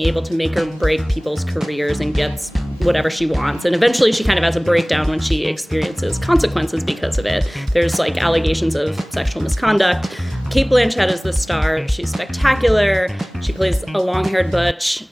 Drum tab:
CC |----------------|x--------x------|----------------|----------------|
HH |x-xx-xxxxxxx--xx|----------------|x-xx-xxxxxxx--xx|xxxx-xxxx-xx-xxx|
CP |----x-------x---|----------------|----x-------x---|----x-------x---|
SD |----o-------o---|o--o-o---o--oooo|----o-------o---|----o-------o---|
BD |o-----o-o-------|o--o-o---o------|o-----o-o-------|o-----o-o-o-----|

CC |----------------|----------------|----------------|
HH |x-xx-xxxx-xx-xxx|x-xx-xxxx-xx--xx|x-xx-xxxxxxx--xx|
CP |----x-------x---|----x-------x---|----x-------x---|
SD |----o-------o---|----o-------o---|----o-------o---|
BD |o-----o-o-------|o-----o-o-o---o-|o-----o-o-------|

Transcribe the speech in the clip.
able to make or break people's careers and gets whatever she wants. And eventually she kind of has a breakdown when she experiences consequences because of it. There's like allegations of sexual misconduct. Cate Blanchett is the star. She's spectacular. She plays a long haired butch.